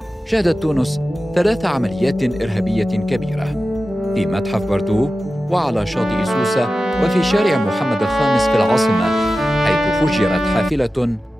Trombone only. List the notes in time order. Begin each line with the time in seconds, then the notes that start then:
0.40 G3
0.75 D3
1.10 E3
1.80 F#3
2.15 G3
2.49 F#3
3.18 D3
3.53 A3
3.87 G3
4.56 G3
5.25 D3
5.59 E3
5.93 F#3
6.63 G3
6.97 F#3
7.31 G3
8.00 A3
9.38 D3
9.72 E3
10.06 F#3
10.41 F#3